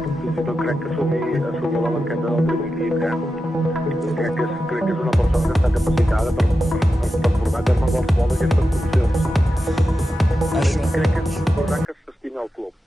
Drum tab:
HH |----------------|----------------|----------------|xxoxxxoxxxoxxxox|
BD |----------------|----------------|----------------|o---o---o---o---|

HH |xxoxxxoxxxoxxxox|xxoxxxoxxxoxxxox|xxoxxxoxxxoxxxox|
BD |o---o---o---o---|o---o---o---o---|o---o---o---o---|